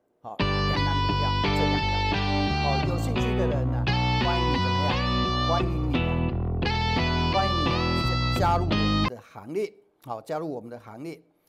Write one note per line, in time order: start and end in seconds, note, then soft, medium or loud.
0.39 0.71 G1 medium
0.39 0.73 G2 medium
0.39 0.73 D3 medium
0.39 0.73 G3 medium
0.39 0.76 D5 medium
0.74 1.06 G1 medium
0.74 1.06 G2 soft
0.74 1.06 D3 medium
0.74 1.47 B4 medium
1.09 1.40 G1 medium
1.09 1.41 G2 medium
1.09 1.41 D3 medium
1.44 1.75 G1 medium
1.44 1.77 G2 medium
1.44 1.77 D3 medium
1.44 1.77 G3 medium
1.44 2.10 A4 medium
1.79 2.10 G1 medium
1.79 2.10 D3 medium
2.12 2.45 G1 medium
2.12 2.46 G2 medium
2.12 2.46 D3 medium
2.12 2.47 G3 medium
2.12 2.79 G4 medium
2.47 2.79 D2 medium
2.47 2.79 G2 medium
2.47 2.80 D3 medium
2.83 3.14 A1 medium
2.83 3.14 G2 soft
2.83 3.15 D3 medium
3.16 3.48 B1 medium
3.16 3.50 B2 medium
3.16 3.50 F#3 medium
3.16 3.50 B3 medium
3.52 3.83 B1 medium
3.52 3.83 B2 medium
3.52 3.83 F#3 medium
3.87 4.17 B1 medium
3.87 4.18 B2 medium
3.87 4.18 F#3 medium
3.87 4.23 A4 medium
4.21 4.52 B1 medium
4.21 4.54 B2 medium
4.21 4.55 F#3 medium
4.21 4.55 B3 medium
4.21 4.54 B4 medium
4.55 4.87 F#2 medium
4.55 4.87 B2 medium
4.55 4.87 F#3 medium
4.55 4.91 B4 medium
4.90 5.22 B1 medium
4.90 5.23 B2 medium
4.90 5.24 F#3 medium
4.90 5.24 B3 medium
4.90 5.57 D5 medium
5.25 5.57 B1 medium
5.25 5.57 B2 medium
5.25 5.57 F#3 medium
5.60 5.91 B1 medium
5.60 5.92 B2 medium
5.60 5.92 F#3 medium
5.94 6.26 E1 medium
5.94 6.27 E2 medium
5.94 6.28 B2 medium
5.94 6.28 E3 medium
6.29 6.61 E1 medium
6.29 6.61 E2 medium
6.29 6.61 B2 medium
6.62 6.95 E1 medium
6.62 6.95 E2 medium
6.62 6.95 B2 medium
6.62 6.98 A4 medium
6.96 7.30 E1 medium
6.96 7.31 E2 medium
6.96 7.31 B2 medium
6.96 7.31 E3 medium
6.96 7.33 B4 medium
7.32 7.64 E1 medium
7.32 7.64 E2 medium
7.32 7.64 B2 medium
7.32 7.70 D5 medium
7.66 7.99 E1 medium
7.66 7.99 E2 medium
7.66 8.00 B2 medium
7.66 8.01 E3 medium
7.71 8.35 E5 medium
8.01 8.33 B1 medium
8.01 8.33 E2 medium
8.01 8.34 B2 medium
8.36 8.68 F#1 medium
8.36 8.68 E2 medium
8.36 8.68 B2 medium
8.71 9.03 G#1 medium
8.71 9.04 G#2 medium
8.71 9.05 D#3 medium
8.71 9.05 G#3 medium
8.71 9.05 D#5 medium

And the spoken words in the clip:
好两档股票，这两档，好有兴趣的人呢，欢迎你怎么样？欢迎你啊，欢迎你啊，加加入我们的行列，好加入我们的行列。